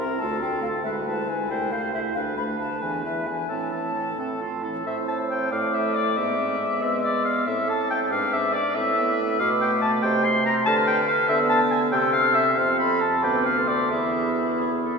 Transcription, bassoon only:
0, 0, Header, 1, 2, 480
1, 0, Start_track
1, 0, Key_signature, 0, "minor"
1, 0, Tempo, 431655
1, 944, Time_signature, 6, 3, 24, 8
1, 2391, Tempo, 451467
1, 5271, Tempo, 436047
1, 7671, Tempo, 426136
1, 13911, Tempo, 452830
1, 16462, End_track
2, 0, Start_track
2, 0, Title_t, "Bassoon"
2, 0, Program_c, 0, 70
2, 0, Note_on_c, 0, 36, 55
2, 142, Note_off_c, 0, 36, 0
2, 232, Note_on_c, 0, 38, 65
2, 861, Note_off_c, 0, 38, 0
2, 946, Note_on_c, 0, 38, 64
2, 1474, Note_off_c, 0, 38, 0
2, 1663, Note_on_c, 0, 36, 57
2, 2306, Note_off_c, 0, 36, 0
2, 2392, Note_on_c, 0, 38, 57
2, 3014, Note_off_c, 0, 38, 0
2, 3103, Note_on_c, 0, 40, 49
2, 3737, Note_off_c, 0, 40, 0
2, 3820, Note_on_c, 0, 45, 48
2, 4462, Note_off_c, 0, 45, 0
2, 4551, Note_on_c, 0, 45, 42
2, 5191, Note_off_c, 0, 45, 0
2, 5273, Note_on_c, 0, 45, 54
2, 5952, Note_off_c, 0, 45, 0
2, 6002, Note_on_c, 0, 45, 54
2, 6703, Note_off_c, 0, 45, 0
2, 6718, Note_on_c, 0, 44, 55
2, 7420, Note_off_c, 0, 44, 0
2, 7430, Note_on_c, 0, 56, 58
2, 8145, Note_off_c, 0, 56, 0
2, 8158, Note_on_c, 0, 45, 60
2, 8886, Note_on_c, 0, 44, 62
2, 8903, Note_off_c, 0, 45, 0
2, 9415, Note_off_c, 0, 44, 0
2, 9606, Note_on_c, 0, 45, 69
2, 10316, Note_off_c, 0, 45, 0
2, 10330, Note_on_c, 0, 47, 74
2, 11033, Note_off_c, 0, 47, 0
2, 11047, Note_on_c, 0, 48, 77
2, 11750, Note_off_c, 0, 48, 0
2, 11762, Note_on_c, 0, 50, 80
2, 12215, Note_off_c, 0, 50, 0
2, 12467, Note_on_c, 0, 50, 81
2, 13181, Note_on_c, 0, 48, 83
2, 13197, Note_off_c, 0, 50, 0
2, 13900, Note_off_c, 0, 48, 0
2, 13907, Note_on_c, 0, 41, 69
2, 14608, Note_on_c, 0, 38, 60
2, 14624, Note_off_c, 0, 41, 0
2, 15331, Note_on_c, 0, 40, 58
2, 15347, Note_off_c, 0, 38, 0
2, 16462, Note_off_c, 0, 40, 0
2, 16462, End_track
0, 0, End_of_file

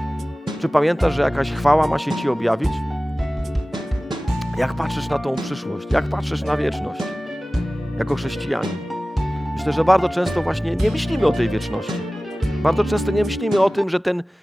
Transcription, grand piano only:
0, 0, Header, 1, 2, 480
1, 0, Start_track
1, 0, Tempo, 543478
1, 896, Time_signature, 3, 2, 24, 8
1, 12219, End_track
2, 0, Start_track
2, 0, Title_t, "Grand piano"
2, 0, Program_c, 0, 0
2, 0, Note_on_c, 0, 81, 99
2, 600, Note_off_c, 0, 81, 0
2, 875, Note_on_c, 0, 77, 97
2, 1624, Note_on_c, 0, 82, 104
2, 1627, Note_off_c, 0, 77, 0
2, 1850, Note_off_c, 0, 82, 0
2, 1863, Note_on_c, 0, 82, 111
2, 2347, Note_on_c, 0, 81, 106
2, 2354, Note_off_c, 0, 82, 0
2, 2566, Note_on_c, 0, 78, 84
2, 2589, Note_off_c, 0, 81, 0
2, 2817, Note_on_c, 0, 76, 92
2, 2818, Note_off_c, 0, 78, 0
2, 3292, Note_on_c, 0, 74, 70
2, 3311, Note_off_c, 0, 76, 0
2, 3629, Note_off_c, 0, 74, 0
2, 3748, Note_on_c, 0, 80, 64
2, 3777, Note_off_c, 0, 80, 0
2, 3794, Note_on_c, 0, 81, 106
2, 4018, Note_off_c, 0, 81, 0
2, 4030, Note_on_c, 0, 82, 77
2, 4256, Note_off_c, 0, 82, 0
2, 4283, Note_on_c, 0, 81, 86
2, 4499, Note_on_c, 0, 86, 87
2, 4503, Note_off_c, 0, 81, 0
2, 4504, Note_on_c, 0, 77, 75
2, 5185, Note_off_c, 0, 77, 0
2, 5429, Note_off_c, 0, 86, 0
2, 5670, Note_on_c, 0, 73, 68
2, 5698, Note_off_c, 0, 73, 0
2, 5715, Note_on_c, 0, 74, 101
2, 5818, Note_off_c, 0, 74, 0
2, 5830, Note_on_c, 0, 76, 71
2, 5935, Note_off_c, 0, 76, 0
2, 5951, Note_on_c, 0, 78, 88
2, 6176, Note_off_c, 0, 78, 0
2, 6190, Note_on_c, 0, 74, 96
2, 6416, Note_off_c, 0, 74, 0
2, 7862, Note_on_c, 0, 82, 104
2, 8091, Note_off_c, 0, 82, 0
2, 8103, Note_on_c, 0, 81, 101
2, 8332, Note_off_c, 0, 81, 0
2, 8350, Note_on_c, 0, 81, 81
2, 8455, Note_off_c, 0, 81, 0
2, 8471, Note_on_c, 0, 77, 87
2, 8538, Note_on_c, 0, 80, 67
2, 8569, Note_off_c, 0, 80, 0
2, 8575, Note_off_c, 0, 77, 0
2, 8587, Note_on_c, 0, 81, 91
2, 8814, Note_off_c, 0, 81, 0
2, 8822, Note_on_c, 0, 77, 91
2, 9051, Note_off_c, 0, 77, 0
2, 9061, Note_on_c, 0, 74, 101
2, 10461, Note_off_c, 0, 74, 0
2, 12173, Note_on_c, 0, 81, 104
2, 12219, Note_off_c, 0, 81, 0
2, 12219, End_track
0, 0, End_of_file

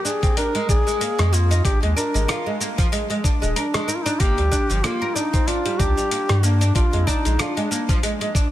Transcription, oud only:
0, 0, Header, 1, 2, 480
1, 0, Start_track
1, 0, Tempo, 638298
1, 1240, Time_signature, 4, 2, 24, 8
1, 6403, End_track
2, 0, Start_track
2, 0, Title_t, "Oud"
2, 0, Program_c, 0, 24
2, 35, Note_on_c, 0, 62, 74
2, 165, Note_off_c, 0, 62, 0
2, 170, Note_on_c, 0, 60, 76
2, 272, Note_off_c, 0, 60, 0
2, 277, Note_on_c, 0, 62, 79
2, 400, Note_off_c, 0, 62, 0
2, 412, Note_on_c, 0, 56, 78
2, 513, Note_off_c, 0, 56, 0
2, 518, Note_on_c, 0, 62, 109
2, 646, Note_off_c, 0, 62, 0
2, 653, Note_on_c, 0, 56, 77
2, 754, Note_off_c, 0, 56, 0
2, 758, Note_on_c, 0, 58, 76
2, 887, Note_off_c, 0, 58, 0
2, 891, Note_on_c, 0, 56, 79
2, 993, Note_off_c, 0, 56, 0
2, 997, Note_on_c, 0, 58, 105
2, 1126, Note_off_c, 0, 58, 0
2, 1133, Note_on_c, 0, 63, 81
2, 1234, Note_off_c, 0, 63, 0
2, 1238, Note_on_c, 0, 62, 75
2, 1360, Note_off_c, 0, 62, 0
2, 1375, Note_on_c, 0, 56, 78
2, 1469, Note_off_c, 0, 56, 0
2, 1478, Note_on_c, 0, 62, 102
2, 1607, Note_off_c, 0, 62, 0
2, 1611, Note_on_c, 0, 56, 79
2, 1713, Note_off_c, 0, 56, 0
2, 1718, Note_on_c, 0, 65, 109
2, 1840, Note_off_c, 0, 65, 0
2, 1853, Note_on_c, 0, 56, 74
2, 1954, Note_off_c, 0, 56, 0
2, 1959, Note_on_c, 0, 58, 77
2, 2087, Note_off_c, 0, 58, 0
2, 2092, Note_on_c, 0, 53, 107
2, 2153, Note_off_c, 0, 53, 0
2, 2197, Note_on_c, 0, 56, 85
2, 2319, Note_off_c, 0, 56, 0
2, 2330, Note_on_c, 0, 56, 80
2, 2427, Note_off_c, 0, 56, 0
2, 2437, Note_on_c, 0, 62, 80
2, 2566, Note_off_c, 0, 62, 0
2, 2572, Note_on_c, 0, 56, 79
2, 2673, Note_off_c, 0, 56, 0
2, 2678, Note_on_c, 0, 70, 81
2, 2756, Note_off_c, 0, 70, 0
2, 2812, Note_on_c, 0, 56, 78
2, 2913, Note_off_c, 0, 56, 0
2, 2916, Note_on_c, 0, 70, 78
2, 3039, Note_off_c, 0, 70, 0
2, 3051, Note_on_c, 0, 62, 112
2, 3148, Note_off_c, 0, 62, 0
2, 3156, Note_on_c, 0, 58, 96
2, 3279, Note_off_c, 0, 58, 0
2, 3291, Note_on_c, 0, 55, 80
2, 3388, Note_off_c, 0, 55, 0
2, 3395, Note_on_c, 0, 62, 108
2, 3525, Note_off_c, 0, 62, 0
2, 3531, Note_on_c, 0, 53, 81
2, 3593, Note_off_c, 0, 53, 0
2, 3637, Note_on_c, 0, 58, 90
2, 3766, Note_off_c, 0, 58, 0
2, 3772, Note_on_c, 0, 70, 79
2, 3868, Note_off_c, 0, 70, 0
2, 3876, Note_on_c, 0, 62, 72
2, 4006, Note_off_c, 0, 62, 0
2, 4011, Note_on_c, 0, 60, 83
2, 4113, Note_off_c, 0, 60, 0
2, 4117, Note_on_c, 0, 62, 82
2, 4239, Note_off_c, 0, 62, 0
2, 4252, Note_on_c, 0, 55, 83
2, 4353, Note_off_c, 0, 55, 0
2, 4359, Note_on_c, 0, 62, 104
2, 4487, Note_off_c, 0, 62, 0
2, 4492, Note_on_c, 0, 55, 80
2, 4593, Note_off_c, 0, 55, 0
2, 4598, Note_on_c, 0, 58, 84
2, 4727, Note_off_c, 0, 58, 0
2, 4730, Note_on_c, 0, 55, 79
2, 4833, Note_off_c, 0, 55, 0
2, 4837, Note_on_c, 0, 58, 105
2, 4966, Note_off_c, 0, 58, 0
2, 4971, Note_on_c, 0, 62, 83
2, 5067, Note_off_c, 0, 62, 0
2, 5076, Note_on_c, 0, 62, 79
2, 5199, Note_off_c, 0, 62, 0
2, 5211, Note_on_c, 0, 56, 76
2, 5308, Note_off_c, 0, 56, 0
2, 5317, Note_on_c, 0, 62, 106
2, 5446, Note_off_c, 0, 62, 0
2, 5453, Note_on_c, 0, 56, 83
2, 5554, Note_off_c, 0, 56, 0
2, 5558, Note_on_c, 0, 65, 103
2, 5680, Note_off_c, 0, 65, 0
2, 5692, Note_on_c, 0, 56, 78
2, 5793, Note_off_c, 0, 56, 0
2, 5798, Note_on_c, 0, 58, 78
2, 5927, Note_off_c, 0, 58, 0
2, 5933, Note_on_c, 0, 53, 102
2, 5994, Note_off_c, 0, 53, 0
2, 6039, Note_on_c, 0, 56, 82
2, 6160, Note_off_c, 0, 56, 0
2, 6174, Note_on_c, 0, 56, 76
2, 6269, Note_off_c, 0, 56, 0
2, 6279, Note_on_c, 0, 62, 79
2, 6403, Note_off_c, 0, 62, 0
2, 6403, End_track
0, 0, End_of_file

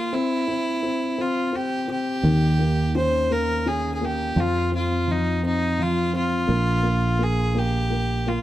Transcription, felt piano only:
0, 0, Header, 1, 2, 480
1, 0, Start_track
1, 0, Key_signature, -4, "minor"
1, 0, Tempo, 707547
1, 76, Time_signature, 6, 3, 24, 8
1, 5718, End_track
2, 0, Start_track
2, 0, Title_t, "Felt piano"
2, 0, Program_c, 0, 0
2, 0, Control_c, 0, 64, 127
2, 0, Note_on_c, 0, 58, 40
2, 74, Note_off_c, 0, 58, 0
2, 84, Control_c, 0, 64, 0
2, 86, Note_on_c, 0, 60, 55
2, 223, Control_c, 0, 64, 127
2, 313, Note_off_c, 0, 60, 0
2, 324, Note_on_c, 0, 60, 39
2, 551, Note_off_c, 0, 60, 0
2, 561, Note_on_c, 0, 60, 43
2, 791, Note_off_c, 0, 60, 0
2, 801, Note_on_c, 0, 60, 42
2, 1026, Note_off_c, 0, 60, 0
2, 1036, Note_on_c, 0, 60, 38
2, 1264, Note_off_c, 0, 60, 0
2, 1274, Note_on_c, 0, 60, 38
2, 1511, Note_off_c, 0, 60, 0
2, 1516, Note_on_c, 0, 51, 48
2, 1527, Control_c, 0, 64, 0
2, 1634, Control_c, 0, 64, 127
2, 1756, Note_on_c, 0, 58, 38
2, 2002, Note_on_c, 0, 61, 38
2, 2232, Note_off_c, 0, 58, 0
2, 2242, Note_on_c, 0, 58, 43
2, 2473, Note_off_c, 0, 61, 0
2, 2484, Note_on_c, 0, 61, 37
2, 2710, Note_off_c, 0, 58, 0
2, 2720, Note_on_c, 0, 58, 42
2, 2933, Note_off_c, 0, 51, 0
2, 2949, Note_off_c, 0, 61, 0
2, 2954, Note_off_c, 0, 58, 0
2, 2961, Note_on_c, 0, 53, 54
2, 2970, Control_c, 0, 64, 0
2, 3069, Control_c, 0, 64, 127
2, 3201, Note_on_c, 0, 60, 43
2, 3432, Note_off_c, 0, 53, 0
2, 3442, Note_on_c, 0, 53, 39
2, 3675, Note_off_c, 0, 60, 0
2, 3685, Note_on_c, 0, 60, 41
2, 3915, Note_off_c, 0, 53, 0
2, 3925, Note_on_c, 0, 53, 41
2, 4150, Note_off_c, 0, 60, 0
2, 4161, Note_on_c, 0, 60, 39
2, 4387, Note_off_c, 0, 53, 0
2, 4393, Note_off_c, 0, 60, 0
2, 4393, Note_on_c, 0, 58, 54
2, 4409, Control_c, 0, 64, 0
2, 4525, Control_c, 0, 64, 127
2, 4625, Note_off_c, 0, 58, 0
2, 4635, Note_on_c, 0, 58, 42
2, 4868, Note_off_c, 0, 58, 0
2, 4878, Note_on_c, 0, 58, 45
2, 5110, Note_off_c, 0, 58, 0
2, 5120, Note_on_c, 0, 58, 46
2, 5351, Note_off_c, 0, 58, 0
2, 5361, Note_on_c, 0, 58, 41
2, 5599, Note_off_c, 0, 58, 0
2, 5609, Note_on_c, 0, 58, 43
2, 5718, Note_off_c, 0, 58, 0
2, 5718, End_track
0, 0, End_of_file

